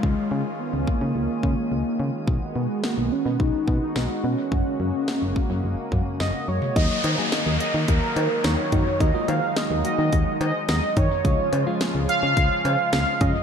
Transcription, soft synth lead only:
X:1
M:4/4
L:1/16
Q:1/4=107
K:Ebm
V:1 name="Soft synth lead"
A,4 C2 B,8 z2 | z2 ^G,2 B,2 D2 ^D3 D3 _D2- | D12 e2 d2 | e6 e2 B4 d4 |
e2 f2 e2 e4 e2 e2 d2- | d4 z2 f6 f2 e2 |]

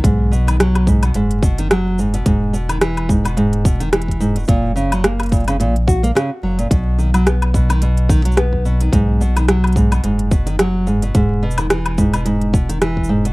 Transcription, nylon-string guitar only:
X:1
M:4/4
L:1/16
Q:"Swing 16ths" 1/4=108
K:G#m
V:1 name="Nylon-string guitar" clef=bass
G,,2 B,, D, F,2 G,, B,, G,,2 B,, D, F,2 G,, B,, | G,,2 B,, D, E,2 G,, B,, G,,2 B,, D, E,2 G,, B,, | A,,2 C, F, A,2 A,, C, A,, z F A, C, z F, A,, | B,,2 D, F, B,2 B,, D, B,,2 D, F, B,2 B,, D, |
G,,2 B,, D, F,2 G,, B,, G,,2 B,, D, F,2 G,, B,, | G,,2 B,, D, E,2 G,, B,, G,,2 B,, D, E,2 G,, B,, |]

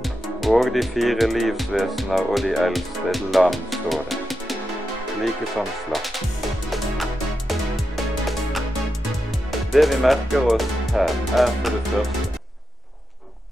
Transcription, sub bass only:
X:1
M:4/4
L:1/16
Q:1/4=155
K:E
V:1 name="Sub bass" clef=bass
z16 | z16 | z16 | z16 |
E,,,2 E,,,2 E,,,2 E,,,2 E,,,2 E,,,3 E,, E,,,2 | A,,,2 A,,,2 A,,,2 A,,,2 A,,,2 A,,,3 A,, A,,2 | B,,,2 B,,,2 B,,,2 B,,,2 B,,,2 B,,,3 B,,, ^B,,,2 | ^B,,,2 B,,,2 B,,,2 B,,,2 B,,,2 B,,,3 B,,,2 B,,, |]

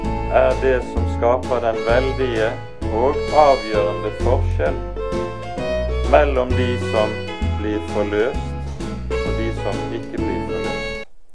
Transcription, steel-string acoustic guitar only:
X:1
M:4/4
L:1/8
Q:"Swing" 1/4=130
K:A
V:1 name="Steel-string acoustic guitar"
[C,E,A,CG] z [C,E,A,CG] z [C,E,A,CG] z [C,E,A,CG] z | [C,E,A,CG] z [C,E,A,CG] z [C,E,A,CG] z [C,E,A,CG] z | [=F,A,=C=FA] z [F,A,CFA] z [F,A,CFA] z [F,A,CFA] z | [B,,F,A,^DF] z [B,,F,A,DF] z [B,,F,A,DF] z [B,,F,A,DF] z |
[E,G,B,EG] z [E,G,B,EG] z [E,G,B,EG] z [E,G,B,EG] z | [C,E,A,CG] z [C,E,A,CG] z [C,E,A,CG] z [C,E,A,CG] z |]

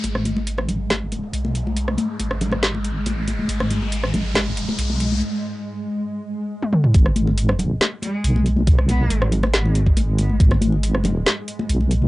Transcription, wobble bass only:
X:1
M:4/4
L:1/8
Q:1/4=139
K:G#phr
V:1 name="Wobble bass" clef=bass
G,,,3 G,,,3 B,,,2- | B,,, z G,,,4 A,,,2 | G,,,3 G,,,3 B,,,2 | z8 |
G,,,4 z2 B,,,2- | B,,,2 G,,,4 G,,,2 | G,,,4 z2 B,,,2 |]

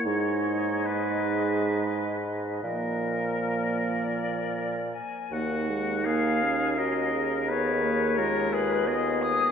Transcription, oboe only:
X:1
M:3/4
L:1/8
Q:1/4=80
K:Ebm
V:1 name="Oboe"
d2 c3 z | B4- B z | G2 A2 B2 | c2 B A A2 |]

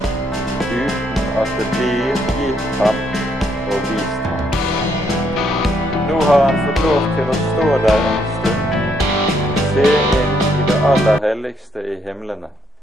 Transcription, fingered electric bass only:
X:1
M:4/4
L:1/8
Q:1/4=107
K:Ador
V:1 name="Fingered electric bass" clef=bass
C,,8 | C,,8 | E,,, B,,, E,,, B,,, E,, E,,, B,,,2 | A,,,2 A,,, A,,, E,, A,,, F,,,2 |
G,,, D,, G,,, D,, G,, G,,, D,,2 |]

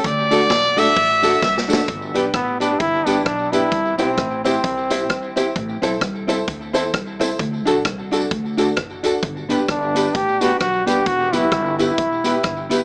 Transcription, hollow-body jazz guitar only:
X:1
M:4/4
L:1/16
Q:"Swing" 1/4=131
K:G
V:1 name="Hollow-body jazz guitar"
z2 [A,DF] z3 [A,DF] z3 [A,DF] z3 [A,DF] z | z2 [B,DG] z3 [B,DG] z3 [B,DG] z3 [B,DG] z | z2 [CEG] z3 [CEG] z3 [CEG] z3 [CEG] z | z2 [CEA] z3 [CEA] z3 [CEA] z3 [CEA] z |
z2 [DFA] z3 [DFA] z3 [DFA] z3 [DFA] z | z2 [B,DG] z3 [B,DG] z3 [B,DG] z3 [B,DG] z | z2 [B,EG] z3 [B,EG] z3 [B,EG] z3 [B,EG] z |]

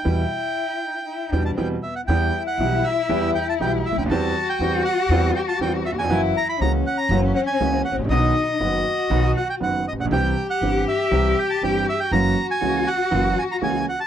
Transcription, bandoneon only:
X:1
M:4/4
L:1/16
Q:1/4=120
K:Em
V:1 name="Bandoneon"
g8- g2 g a g2 e f | g3 f3 e4 g a g2 e g | a3 g3 f4 g a g2 e ^g- | ^g z ^a b a2 f a2 z f g3 f2 |
^d8- d2 f g f2 d f | g3 f3 e4 g a g2 e g | ^a3 ^g3 f4 g a g2 f =a |]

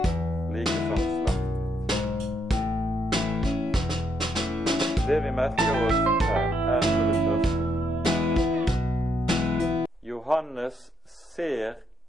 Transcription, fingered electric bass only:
X:1
M:4/4
L:1/8
Q:1/4=97
K:A
V:1 name="Fingered electric bass" clef=bass
E,,4 B,,,4 | A,,,4 E,,,4 | A,,,2 A,,,2 G,,,2 F,,,2 | E,,,4 B,,,4 |]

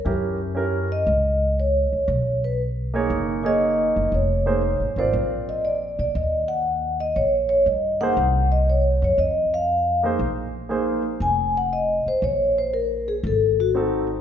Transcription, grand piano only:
X:1
M:4/4
L:1/8
Q:"Swing" 1/4=118
K:Fphr
V:1 name="Grand piano"
[D_F=GB] z [DFGB] z4 z | z3 [^A,^D_A^c]2 [^A,D_Ac]3 | z [B,EAc] z [CFB=d]3 z2 | z6 z [B,EAc] |
z6 z [B,EAc] | z2 [B,EAc] z4 z | z6 [CEG=A] z |]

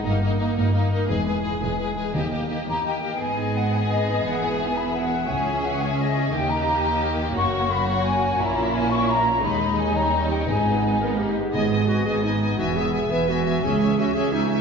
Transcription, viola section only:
X:1
M:6/8
L:1/8
Q:3/8=115
K:D#phr
V:1 name="Viola section"
A, A, A, A, A, A, | G, G, G, G, G, G, | A, A, A, A, A, A, | [K:G#m] B,6- |
B,6 | C6 | A,6- | A,6 |
A,6 | G,3 =G,3 | G,3 B, A, G, | B, B, B, B, B, B, |
B, B, B, B, B, B, | C C C C C C |]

